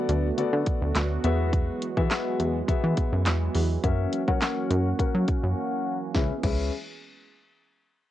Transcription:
Already playing: analog synth pad D3 F#3 A3 B3 F#4, grand piano B3 F#4 A4 D5
0.09 analog synth bass D2, closed hi-hat
0.38 analog synth bass D3, grand piano B3 F#4 A4 D5, closed hi-hat
0.53 analog synth bass D3
0.66 kick, closed hi-hat
0.82 analog synth bass D2
0.95 analog synth bass D2, snare, clap, closed hi-hat
1.24 analog synth bass E2, analog synth pad E3 G#3, grand piano B3 F#4 G#4 E5, closed hi-hat
1.53 kick, closed hi-hat
1.82 closed hi-hat
1.97 analog synth bass E3, grand piano B3 F#4 G#4 E5, kick
2.11 snare, clap, closed hi-hat
2.40 analog synth bass E2, closed hi-hat
2.68 analog synth bass E3, grand piano B3 F#4 G#4 E5, kick, closed hi-hat
2.84 analog synth bass E3
2.97 kick, closed hi-hat
3.12 analog synth bass F#2
3.26 analog synth bass E2, snare, clap, closed hi-hat
3.55 analog synth bass E2, open hi-hat
3.84 analog synth bass F#2, analog synth pad A#3 C#4 F#4, grand piano C#4 F#4 A#4 E5, kick, closed hi-hat
4.13 closed hi-hat
4.28 analog synth bass F#3, grand piano C#4 F#4 A#4 F#5, kick
4.42 snare, clap, closed hi-hat
4.70 analog synth bass F#2, closed hi-hat
4.99 analog synth bass F#3, grand piano C#4 F#4 A#4 F#5, kick, closed hi-hat
5.15 analog synth bass F#3
5.28 kick, closed hi-hat
5.43 analog synth bass F#2
6.15 analog synth bass C#2, analog synth pad E3 G#3 B3 C#4 G#4, grand piano C#4 G#4 B4 E5, kick, snare
6.43 analog synth bass C#2, grand piano C#4 G#4 B4 E5, kick, crash

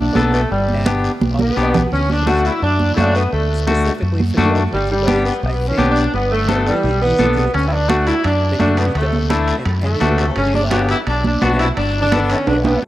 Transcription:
Already playing: saxophone section D4
0.15 fingered electric bass B1, saxophone section B3, clean electric guitar B3 D4 A4, high conga, short guiro
0.33 saxophone section A3, short guiro
0.51 fingered electric bass G1, saxophone section G3, high conga, long guiro
0.69 high conga
0.86 clean electric guitar B3 D4 G4, high conga, short guiro
1.04 short guiro
1.21 fingered electric bass B1, high conga, long guiro
1.39 saxophone section B3, high conga
1.56 fingered electric bass B1, clean electric guitar B3 D4 G4, short guiro
1.74 low conga, short guiro
1.92 fingered electric bass D2, saxophone section C#4, high conga, long guiro
2.09 saxophone section D4, high conga
2.26 clean electric guitar A3 D4 F#4, saxophone section F#4, high conga, short guiro
2.45 saxophone section E4, short guiro
2.62 fingered electric bass F#2, saxophone section D4, high conga, long guiro
2.79 high conga
2.93 clean electric guitar A3, saxophone section E4
2.97 fingered electric bass F#2, clean electric guitar D4 F#4, saxophone section D4, high conga, short guiro
3.15 saxophone section B3, short guiro
3.32 fingered electric bass D2, saxophone section A3, high conga, long guiro
3.67 clean electric guitar A3 D4 F#4, high conga, short guiro
3.85 short guiro
4.02 fingered electric bass F#2, high conga, long guiro
4.20 high conga
4.37 fingered electric bass F#2, clean electric guitar A3 D4 F#4, high conga, short guiro
4.55 short guiro
4.73 fingered electric bass G1, saxophone section G3, high conga, long guiro
4.91 saxophone section G3
5.07 clean electric guitar B3 D4 G4, high conga, short guiro
5.25 saxophone section B3, short guiro
5.43 fingered electric bass B1, saxophone section B3, high conga, long guiro
5.67 saxophone section C#4
5.78 fingered electric bass B1, clean electric guitar B3 D4 G4, high conga, short guiro
5.90 saxophone section D4
5.96 short guiro
6.14 fingered electric bass G1, saxophone section B3, high conga, long guiro
6.32 saxophone section A3
6.48 clean electric guitar B3 D4 A4, high conga, short guiro
6.67 saxophone section G3, short guiro
6.83 fingered electric bass B1, high conga, long guiro
7.01 saxophone section B3
7.19 fingered electric bass B1, clean electric guitar B3 D4 A4, high conga, short guiro
7.36 short guiro
7.54 fingered electric bass D2, saxophone section C#4, high conga, high timbale, long guiro
7.67 saxophone section E4
7.72 saxophone section D4
7.89 clean electric guitar A3 D4 F#4, saxophone section F#4, high conga, high timbale, short guiro
8.07 saxophone section E4, high timbale, short guiro
8.24 fingered electric bass F#2, saxophone section D4, high conga, high timbale, long guiro
8.59 fingered electric bass F#2, clean electric guitar A3 D4 F#4, saxophone section D4, high conga, high timbale, short guiro
8.77 saxophone section B3, high timbale, short guiro
8.95 fingered electric bass D2, saxophone section A3, high conga, high timbale, long guiro
9.13 high conga
9.30 clean electric guitar A3 D4 E4, high conga, high timbale, short guiro
9.48 high timbale, short guiro
9.65 fingered electric bass F#2, high conga, high timbale, long guiro
9.84 saxophone section A3
10.00 fingered electric bass D2, clean electric guitar A3 D4 F#4, high conga, high timbale, low timbale, short guiro
10.18 high timbale, short guiro
10.36 fingered electric bass G1, saxophone section C#4, high conga, high timbale, long guiro
10.54 saxophone section D4, high conga
10.71 clean electric guitar B3 D4 G4, saxophone section F#4, high conga, high timbale, short guiro
10.89 saxophone section E4, high timbale, short guiro
11.07 fingered electric bass B1, saxophone section D4, high conga, high timbale, long guiro
11.24 saxophone section D4, high conga
11.42 fingered electric bass B1, clean electric guitar B3 D4 F#4, saxophone section F#4, high conga, high timbale, low timbale, short guiro
11.59 saxophone section E4, high timbale, short guiro
11.77 fingered electric bass G1, saxophone section D4, high conga, high timbale, long guiro
12.01 saxophone section D4
12.12 clean electric guitar B3 D4 A4, high conga, high timbale, short guiro
12.30 saxophone section C#4, high timbale, short guiro
12.47 fingered electric bass B1, saxophone section D4, high conga, high timbale, long guiro
12.64 saxophone section B3, high conga, high timbale

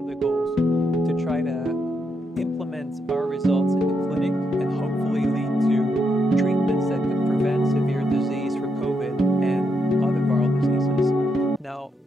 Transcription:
Already playing: handpan F#3 C#4
0.22 handpan G#4
0.57 handpan E3 B3
0.94 handpan G#4
1.29 handpan B3
1.66 handpan E4
2.37 handpan B3
3.09 handpan G#4
3.44 ambient pad C#3 A3 F#4, handpan F#3 C#4
3.81 handpan A4
4.17 handpan C#4
4.53 handpan F#4
5.24 handpan C#4
5.96 handpan G#4
6.31 ambient pad C#3, handpan F#3 C#4
6.68 handpan A4
7.04 handpan C#4
7.40 handpan F#4
8.11 handpan C#4
8.83 handpan G#4
9.19 ambient pad C#3 A3 F#4, handpan F#3 C#4
9.91 handpan F#4
10.63 handpan C#4
10.98 handpan F#4
11.35 handpan C#4

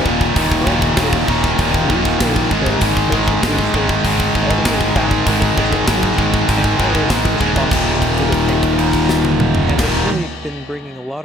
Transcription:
0.06 fingered electric bass D#1, distorted electric guitar D#2 A#2 D#3, kick
0.21 kick
0.36 fingered electric bass D#1, distorted electric guitar D#2 A#2 D#3, kick, open hi-hat
0.52 kick
0.67 fingered electric bass D#1, distorted electric guitar D#2 A#2 D#3, kick
0.82 kick
0.97 fingered electric bass D#1, distorted electric guitar D#2 A#2 D#3, kick, snare, open hi-hat
1.13 kick
1.28 fingered electric bass D#1, distorted electric guitar D#2 A#2 D#3, kick
1.44 kick
1.59 fingered electric bass D#1, distorted electric guitar D#2 A#2 D#3, kick, open hi-hat
1.74 kick
1.90 fingered electric bass D#1, distorted electric guitar D#2 A#2 D#3, kick
2.05 kick
2.20 fingered electric bass A#1, distorted electric guitar D#2 A#2 D#3, kick, snare, open hi-hat
2.36 kick
2.51 fingered electric bass G#1, distorted electric guitar G#2 D#3 G#3, kick
2.66 kick
2.81 fingered electric bass G#1, distorted electric guitar G#2 D#3 G#3, kick, open hi-hat
2.97 kick
3.12 fingered electric bass G#1, distorted electric guitar G#2 D#3 G#3, kick
3.28 kick
3.43 fingered electric bass G#1, distorted electric guitar G#2 D#3 G#3, kick, snare, open hi-hat
3.59 kick
3.74 fingered electric bass G#1, distorted electric guitar G#2 D#3 G#3, kick
3.89 kick
4.04 fingered electric bass G#1, distorted electric guitar G#2 D#3 G#3, kick, open hi-hat
4.20 kick
4.35 fingered electric bass G#1, distorted electric guitar G#2 D#3 G#3, kick
4.51 kick
4.65 fingered electric bass G#1, distorted electric guitar G#2 D#3 G#3, kick, snare, open hi-hat
4.81 kick
4.96 fingered electric bass G#1, distorted electric guitar G#2 D#3 G#3, kick
5.11 kick
5.27 fingered electric bass G#1, distorted electric guitar G#2 D#3 G#3, kick, open hi-hat
5.42 kick
5.57 fingered electric bass G#1, distorted electric guitar G#2 D#3 G#3, kick
5.73 kick
5.87 fingered electric bass G#1, distorted electric guitar G#2 D#3 G#3, kick, snare, open hi-hat
6.03 kick
6.18 fingered electric bass G#1, distorted electric guitar G#2 D#3 G#3, kick
6.34 kick
6.48 fingered electric bass G#1, distorted electric guitar G#2 D#3 G#3, kick, open hi-hat
6.64 kick
6.77 fingered electric bass G#1, distorted electric guitar G#2 D#3 G#3, kick
6.95 kick
7.09 fingered electric bass G#1, distorted electric guitar G#2 D#3 G#3, kick, snare, open hi-hat
7.25 kick
7.39 fingered electric bass D#1, distorted electric guitar G#2 D#3 G#3, kick
7.56 kick
7.69 fingered electric bass D#1, distorted electric guitar D#2 A#2 D#3, kick, crash
8.02 kick, crash
8.18 crash
8.32 kick, crash
8.49 crash
8.63 kick, crash
8.79 crash
8.93 kick, crash
9.09 snare
9.25 high tom
9.40 mid tom
9.55 mid tom
9.69 floor tom
9.78 fingered electric bass D#1, distorted electric guitar D#2 A#2 D#3, kick, snare, crash

